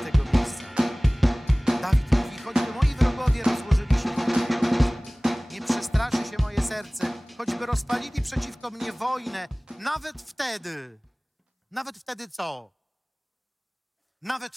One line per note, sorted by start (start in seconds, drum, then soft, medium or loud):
0.14 kick loud
0.14 ride medium
0.14 tambourine soft
0.24 snare soft
0.33 kick loud
0.33 snare loud
0.33 ride medium
0.33 tambourine medium
0.60 ride medium
0.60 tambourine medium
0.78 snare loud
0.78 clap medium
0.78 ride medium
0.78 tambourine loud
1.04 kick medium
1.04 ride medium
1.04 tambourine medium
1.23 kick loud
1.23 snare loud
1.23 ride medium
1.23 tambourine soft
1.47 kick medium
1.47 ride medium
1.47 tambourine medium
1.67 snare loud
1.67 clap medium
1.67 ride medium
1.67 tambourine medium
1.93 kick loud
1.93 ride medium
1.93 tambourine soft
2.12 kick loud
2.12 snare loud
2.12 ride medium
2.12 tambourine soft
2.38 ride medium
2.38 tambourine medium
2.56 snare loud
2.56 clap loud
2.56 ride medium
2.56 tambourine loud
2.82 kick loud
2.82 ride medium
2.82 tambourine medium
3.01 kick loud
3.01 snare loud
3.01 ride medium
3.01 tambourine soft
3.26 kick medium
3.26 ride medium
3.26 tambourine medium
3.45 snare loud
3.45 clap medium
3.45 ride medium
3.45 tambourine medium
3.71 kick loud
3.71 ride medium
3.90 kick loud
3.90 snare medium
3.90 tambourine medium
4.05 snare medium
4.16 snare medium
4.16 tambourine medium
4.27 snare medium
4.34 snare loud
4.34 clap loud
4.34 tambourine medium
4.49 snare medium
4.62 snare medium
4.62 tambourine medium
4.71 snare medium
4.80 kick loud
4.80 snare loud
4.80 closed hi-hat loud
5.05 closed hi-hat medium
5.05 tambourine medium
5.24 snare loud
5.24 clap medium
5.24 closed hi-hat medium
5.24 tambourine medium
5.36 closed hi-hat soft
5.50 closed hi-hat medium
5.50 tambourine soft
5.59 snare soft
5.69 snare loud
5.69 closed hi-hat loud
5.69 tambourine medium
5.94 kick loud
5.94 closed hi-hat medium
5.94 tambourine medium
6.13 snare loud
6.13 clap medium
6.13 closed hi-hat medium
6.13 tambourine loud
6.39 kick loud
6.39 closed hi-hat medium
6.39 tambourine medium
6.57 kick loud
6.57 snare loud
6.57 closed hi-hat loud
6.82 closed hi-hat medium
6.82 tambourine medium
7.02 snare loud
7.02 clap medium
7.02 closed hi-hat medium
7.02 tambourine medium
7.15 closed hi-hat medium
7.27 closed hi-hat medium
7.27 tambourine soft
7.46 snare loud
7.46 closed hi-hat medium
7.46 tambourine soft
7.72 kick loud
7.72 closed hi-hat medium
7.72 tambourine medium
7.90 snare loud
7.90 clap loud
7.90 closed hi-hat medium
7.90 tambourine medium
8.04 closed hi-hat soft
8.17 kick medium
8.17 closed hi-hat medium
8.17 tambourine medium
8.36 kick loud
8.36 snare loud
8.36 closed hi-hat medium
8.36 tambourine soft
8.61 closed hi-hat medium
8.61 tambourine medium
8.80 snare loud
8.80 clap medium
8.80 closed hi-hat medium
8.80 tambourine medium
8.93 closed hi-hat medium
9.07 closed hi-hat medium
9.07 tambourine soft
9.17 snare soft
9.25 snare loud
9.25 closed hi-hat medium
9.25 tambourine medium
9.51 kick medium
9.51 closed hi-hat medium
9.51 tambourine medium
9.69 snare loud
9.69 clap loud
9.69 closed hi-hat medium
9.69 tambourine loud
9.96 kick medium
9.96 closed hi-hat medium
9.96 tambourine medium
10.15 kick loud
10.15 snare loud
10.15 closed hi-hat medium
10.39 closed hi-hat medium
10.39 tambourine medium
10.59 snare loud
10.59 clap medium
10.59 closed hi-hat medium
10.59 tambourine medium
10.72 closed hi-hat soft
10.84 closed hi-hat medium
10.84 tambourine soft
11.03 kick loud
11.03 snare medium
11.03 tambourine soft
11.29 tambourine soft
11.39 high tom medium
11.48 clap medium
11.48 tambourine medium
11.62 mid tom medium
11.74 floor tom medium
11.74 tambourine medium
11.84 floor tom medium